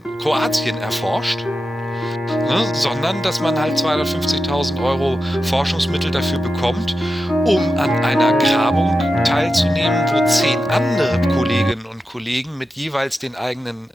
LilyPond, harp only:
\new Staff \with { instrumentName = "Harp" } { \time 7/4 \key bes \dorian \tempo 4 = 108 f'8 ees'4 f'4 g'4 f'8 ees'8 f'4 f'8 ees'8 des'8 | f'8 ees'4 f'4 g'4 f'8 ees'8 f'4 f'8 ees'8 des'8 | f'8 ees'8 des'4 des'8 des'4 ees'8 ees'8 f'4 f'8 des'4 | }